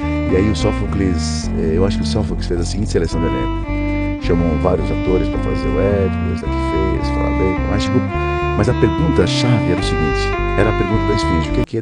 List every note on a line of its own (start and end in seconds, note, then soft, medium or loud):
0.01 0.28 D#2 medium
0.01 0.31 D4 medium
0.29 0.56 D#2 medium
0.29 0.58 C4 medium
0.58 0.84 A#1 medium
0.58 0.85 C4 medium
0.86 1.37 D#2 medium
0.86 1.44 A#3 medium
1.42 1.68 F1 medium
1.42 2.55 A3 medium
1.74 1.97 F1 medium
2.01 2.25 D#2 medium
2.29 2.53 F1 medium
2.56 3.05 F1 medium
3.09 3.33 G1 medium
3.09 3.62 E4 medium
3.40 3.62 G1 medium
3.67 4.11 G1 medium
3.67 4.19 D4 medium
4.22 4.45 G1 medium
4.22 4.75 C4 medium
4.50 4.72 D2 medium
4.78 5.00 G1 medium
4.78 5.35 D4 medium
5.07 5.29 G1 medium
5.33 5.57 G1 medium
5.33 5.91 C4 medium
5.63 5.84 G1 medium
5.89 6.34 F2 medium
5.89 6.45 A#3 medium
6.45 6.68 C2 medium
6.45 6.98 E4 medium
6.75 6.96 C2 medium
6.99 7.46 C2 medium
6.99 7.58 D4 medium
7.57 7.80 C2 medium
7.57 8.11 C4 medium
7.86 8.08 G2 medium
8.11 8.36 D2 medium
8.11 8.65 F4 medium
8.42 8.64 D2 medium
8.68 8.92 D2 medium
8.68 9.23 E4 medium
8.98 9.20 D2 medium
9.22 9.80 D4 medium
9.26 9.69 C3 medium
9.78 10.04 G1 medium
9.78 10.34 G4 loud
10.10 10.32 G1 medium
10.33 10.91 F4 medium
10.38 10.81 G1 medium
10.89 11.45 E4 medium
10.94 11.15 G1 medium
11.23 11.44 D2 medium
11.44 11.64 D4 loud
11.49 11.64 G1 loud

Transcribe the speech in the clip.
E aí o Sófocles, eh, eu acho que o Sófocles fez a seguinte seleção de elenco. Chamam vários atores para fazer o Édipo, esse daqui fez, falar bem, mais. Chegou... Mas a pergunta-chave era o seguinte, era a pergunta da esfinge, o que que é